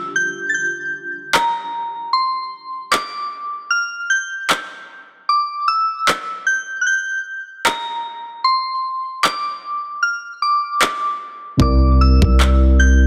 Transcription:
0.00 0.18 E6 loud
0.16 0.50 G6 loud
0.49 0.55 A6 medium
0.54 1.29 G6 loud
1.34 1.92 A#5 medium
1.34 clap loud
2.13 2.94 C6 medium
2.91 3.73 D6 medium
2.91 clap loud
3.71 4.11 F6 medium
4.10 4.85 G6 medium
4.50 clap loud
5.29 5.69 D6 loud
5.68 6.49 E6 loud
6.08 clap loud
6.47 6.81 G6 loud
6.81 6.87 F#6 medium
6.87 7.68 G6 loud
7.65 8.24 A#5 medium
7.65 clap loud
8.44 9.25 C6 medium
9.23 10.04 D6 medium
9.23 clap loud
10.03 10.17 F6 medium
10.42 11.17 D6 medium
10.82 clap loud
11.57 12.20 C2 loud
11.57 13.06 C3 medium
11.57 13.06 C4 medium
11.57 13.06 E4 medium
11.57 kick loud
11.61 13.06 A#4 medium
11.61 13.06 D5 medium
11.61 12.01 D6 medium
12.01 12.75 E6 loud
12.22 13.06 C2 medium
12.22 kick medium
12.40 clap loud
12.80 13.06 G6 loud

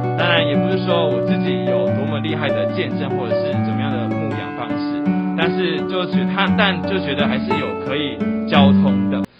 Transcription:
0.00 1.82 B2 medium
0.00 0.36 D4 medium
0.00 0.70 F#4 medium
0.19 0.47 D5 medium
0.37 1.10 D4 medium
0.54 1.26 F#3 medium
0.72 1.45 F#4 medium
0.90 1.65 D5 medium
1.11 1.88 D4 medium
1.27 1.87 F#3 medium
1.46 1.87 F#4 medium
1.67 1.87 D5 medium
1.87 3.46 A2 medium
2.07 2.68 D4 medium
2.28 3.09 F#4 medium
2.49 2.82 D5 medium
2.69 3.50 D4 medium
2.91 3.50 F#3 soft
3.10 3.50 F#4 medium
3.31 3.50 D5 medium
3.52 4.28 A2 medium
3.72 4.30 C#4 medium
3.91 4.29 E4 medium
4.11 4.29 C#5 medium
4.31 6.44 D3 medium
4.70 5.77 D4 medium
5.05 6.11 F#3 medium
5.42 5.97 F#4 medium
5.78 6.48 D4 medium
6.12 6.47 F#3 medium
6.47 8.50 F#2 medium
6.83 7.85 D4 medium
7.19 8.19 A3 medium
7.50 8.05 A4 loud
7.86 8.55 D4 medium
8.20 8.54 A3 medium
8.54 9.25 G2 loud
8.87 9.25 D4 medium

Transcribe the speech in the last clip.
当然，也不是说我自己有多么厉害的见证或者是怎么样的牧养方式，但是就觉他，但就觉得还是有可以交通的，